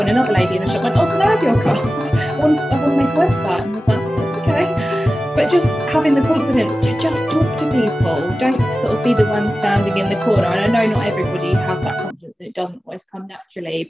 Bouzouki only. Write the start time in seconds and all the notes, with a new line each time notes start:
0.08 A2 D3 A3 F#4
0.24 D3 A3 F#4
0.37 G2 E3 B3 G4
0.53 E3 B3 G4
0.66 G2 E3 B3 G4
0.82 E3 B3 G4
0.96 G2 E3 B3 G4
1.12 E3 B3 G4
1.26 G2 E3 B3 G4
1.41 E3 B3 G4
1.56 A2 D3 A3 F#4
1.72 D3 A3 F#4
1.84 A2 D3 A3 F#4
2.00 D3 A3 F#4
2.13 A2 D3 A3 F#4
2.31 D3 A3 F#4
2.43 A2 D3 A3 F#4
2.58 D3 A3 F#4
2.71 G2 E3 B3 G4
2.86 E3 B3 G4
3.01 G2 E3 B3 G4
3.17 E3 B3 G4
3.30 G2 E3 B3 G4
3.45 B3 G4
3.49 E3
3.59 G2 E3 B3
3.63 G4
3.76 E3 B3 G4
3.88 G2 E3 B3 G4
4.04 E3 B3 G4
4.16 G2 E3 B3 G4
4.31 E3 B3 G4
4.45 G2 E3 B3 G4
4.62 E3 B3 G4
4.75 G2 E3 B3 G4
4.91 E3 B3 G4
5.05 A2 D3 A3 F#4
5.21 D3 A3 F#4
5.34 A2 D3 A3 F#4
5.51 A3 F#4
5.55 D3
5.64 A2 D3 A3 F#4
5.80 D3 A3 F#4
5.93 A2 D3 A3 F#4
6.11 D3 A3 F#4
6.23 E3 C4 A4 B4
6.39 C4 A4 B4
6.53 E3 C4 A4 B4
6.69 C4 A4 B4
6.83 E3 C4 A4 B4
7.00 C4 A4 B4
7.13 E3 C4 A4
7.17 B4
7.29 C4 A4 B4
7.41 A2 E3 D4 F#4
7.59 E3 D4 F#4
7.71 A2 E3 D4 F#4
7.87 E3 D4 F#4
8.00 A2 E3 D4 F#4
8.15 E3 D4 F#4
8.30 A2 E3 D4 F#4
8.44 E3 D4 F#4
8.59 A2 D3 A3 F#4
8.75 A3 F#4
8.80 D3
8.88 A2 D3 A3 F#4
9.04 A3 F#4
9.08 D3
9.19 A2 D3 A3 F#4
9.34 A3 F#4
9.39 D3
9.47 A2 D3 A3 F#4
9.63 D3 A3 F#4
9.78 G2 E3 B3 G4
9.93 E3 B3 G4
10.08 G2 E3 B3 G4
10.23 E3 B3 G4
10.36 G2 E3 B3 G4
10.52 E3 B3 G4
10.66 G2 E3 B3 G4
10.82 E3 B3 G4
10.96 A2 D3 A3 F#4
11.11 D3 A3 F#4
11.24 A2 D3 A3 F#4
11.39 D3 A3 F#4
11.54 A2 D3 A3 F#4
11.68 D3 A3 F#4
11.82 A2 D3 A3 F#4
11.99 D3 A3 F#4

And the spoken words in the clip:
And another lady in the shop went, "Oh, can I have your card? I want to, I want to make a website." And I was like, "Okay." But just having the confidence to just talk to people, don't sort of be the one standing in the corner. And I know not everybody has that confidence, and it doesn't always come naturally.